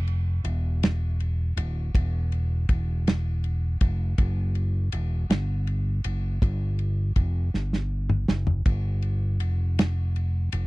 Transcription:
Already playing: F1
0.07 ride bell
0.44 E1, ride bell
0.83 snare, ride bell
1.20 ride bell
1.56 D#1, ride bell
1.95 E1, kick, ride bell
2.32 ride bell
2.69 E1, kick, ride bell
3.07 snare, ride bell
3.44 ride bell
3.81 F1, kick, ride bell
4.18 F#1, kick, ride bell
4.55 ride bell
4.92 E1, ride bell
5.29 G1, snare, ride bell
5.67 ride bell
6.04 F#1, ride bell
6.42 G1, kick, ride bell
6.79 ride bell
7.16 F1, kick, ride bell
7.54 G1, snare
7.73 snare
8.09 mid tom
8.28 F#1, snare
8.47 floor tom
8.66 G1, kick, ride bell
9.02 ride bell
9.40 F1, ride bell
9.79 snare, ride bell
10.16 ride bell
10.52 F1, ride bell

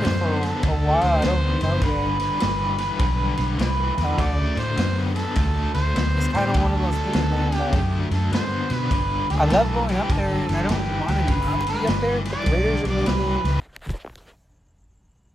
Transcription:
Already playing: C5
0.03 F#2 D3 B3, snare, ride
0.41 D3 B3, snare, ride
0.45 A4
0.63 D2 D3 A3, kick, snare, ride
1.00 D2 D3 A3 C5, snare, ride
1.22 D2 D3 B3, snare, ride
1.60 F#1 D3 B3 C5, snare, ride
1.81 G1 G2 D3 B4, kick, snare, ride
2.20 G2 D3, snare, ride
2.40 G1 G2 E3, snare, ride
2.78 G2 E3, snare, ride
2.99 B1 G2 D3, kick, snare, ride
3.37 B1 G2 D3, snare, ride
3.58 C2 G2 E3 B4, snare, ride
3.97 E2 G2 E3 B4, snare, ride
4.18 D2 D3 A3 D5, kick, snare, ride
4.55 A2 D3 A3, snare, ride
4.59 C5
4.77 F#2 D3 B3, snare, ride
5.15 D3 B3 A4, snare, ride
5.35 D2 D3 A3, kick, snare, ride
5.74 D2 D3 A3 C5, snare, ride
5.95 D2 D3 B3, snare, ride
6.33 A2 D3 B3 C5, snare, ride
6.53 D2 D3 A3 A4, kick, snare, ride
6.92 D3 A3, snare, ride
7.13 D2 D3 B3, snare, ride
7.52 D3 B3, snare, ride
7.56 G4
7.72 F#2 D3 A3, kick, snare, ride
8.11 F#2 D3 A3 A4, snare, ride
8.31 G2 D3 B3 C5, snare, ride
8.70 B2 D3 B3 B4, snare, ride
8.91 G1 G2 D3 B4, kick, snare, ride
9.30 D2 G2 D3 A4, snare, ride
9.50 B1 G2 E3, snare, ride
9.89 G2 E3 G4, snare, ride
10.10 G1 G2 D3 A4, kick, snare, ride
10.48 G1 G2 D3, snare, ride
10.69 G1 G2 E3 G4, snare, ride
11.08 D2 G2 E3, snare, ride
11.28 G1 G2 D3, kick, snare, ride
11.32 B4
11.67 G2 D3 B4, snare, ride
11.87 G1 G2 E3, snare, ride
12.25 G2 E3 D5, snare, ride
12.46 B1 G2 D3, kick, snare, ride
12.85 B1 G2 D3, snare, ride
12.89 D5
13.06 C2 G2 E3 B4, snare, ride
13.44 C#2 G2 E3, snare, ride

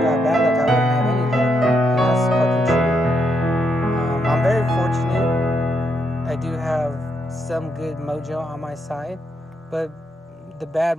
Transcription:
Already playing: A2 E3 A3 C4 E4 A4 C5 D#5 E5 F#5
0.04 E3
0.34 A3 E5
0.68 B2 B4 F#5
1.00 G#3
1.33 B3 E5
1.62 F#4 D#5
1.66 B2
1.97 F#3 C#5
2.31 B3 D#5
2.67 E2 G#4 B4 E5
3.04 B2
3.42 E3
3.82 G#3
4.24 B2 E5
4.68 E3 G#5
5.08 E2 B2
5.14 E3 B3 E5
5.19 G#4 B4

